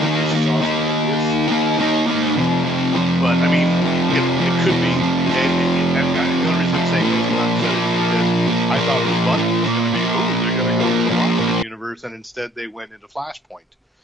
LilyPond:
\new Staff \with { instrumentName = "Distorted electric guitar" } { \clef bass \time 4/4 \key f \mixolydian \tempo 4 = 103 <ees bes ees'>8 <bes ees'>8 <ees bes ees'>4. <bes ees'>8 <ees bes ees'>8 <bes ees'>8 | <f, c f>8 <c f>8 <f, c f>4. <c f>8 <f, c f>8 <c f>8 | <f, c f>8 <c f>8 <f, c f>4. <c f>8 <f, c f>8 <c f>8 | <bes, f bes>8 <f bes>8 <bes, f bes>4. <f bes>8 <bes, f bes>8 <f bes>8 |
<bes, f bes>8 <f bes>8 <bes, f bes>4. <f bes>8 <bes, f bes>8 <f bes>8 | }